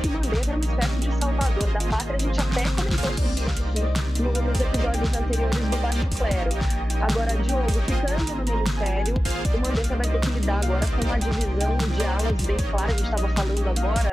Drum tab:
CC |------------------------------------------------------------------------------------------------|------------------------------------------------------------------------------------------------|x-----------------------------------------------------------------------------------------------|------------------------------------------------------------------------------------------------|
HH |x-----------x-----------x-----------x-----------x-----------x-----------x-----------o--x--------|x-----------x-----------x-----------x-----------x-----------x-----------x-----------o--x--------|x-----------x-----------x-----------x-----------x-----------x-----------x-----------o--x--------|x-----------x-----------x-----------x-----------x-----------x-----------x-----------o--x--------|
SD |------------------o-----------------------------o-----------------------------------------------|------------------o-----------------------------o-------o-------o-------o-------o-------o-------|------------------o-----------------------------o-----------------------------------------------|------------------o-----------------------------o-----------------------------------------------|
BD |o-----------------o-----------------------------------------------------------------o-----------|o-----------------o-----------------------------------------------------------o-----o-----------|o-----------------o-----------------------------------------------------------------o-----------|o-----------------o-----------------------------------------------------------o-----o-----------|

CC |------------------------------------------------------------------------------------------------|------------------------------------------------------------------------------------------------|------------------------------------------------------------------------------------------------|------------------------------------------------------------------------------------------------|
HH |x-----------x-----------x-----------x-----------x-----------x-----------x-----------o--x--------|x-----------x-----------x-----------x-----------x-----------x-----------x-----------o--x--------|x-----------x-----------x-----------x-----------x-----------x-----------x-----------o--x--------|x-----------x-----------x-----------x-----------x-----------x-----------x-----------o--x--------|
SD |------------------o-----------------------------o-----------------------------------------------|------------------o-----------------------------o-----------------------------------------------|------------------o-----------------------------o-----------------------------------------------|------------------o-----------------------------o-----------------------------------------------|
BD |o-----------------o-----------------------------------------------------------------o-----------|o-----------------o-----------------------------------------------------------o-----o-----------|o-----------------o-----------------------------------------------------------------o-----------|o-----------------o-----------------------------------------------------------o-----o-----------|

CC |------------------------------------------------------------------------------------------------|
HH |x-----------x-----------x-----------x-----------x-----------x-----------x-----------o--x--------|
SD |------------------o-----------------------------o-----------------------------------------------|
BD |o-----------------o-----------------------------------------------------------------o-----------|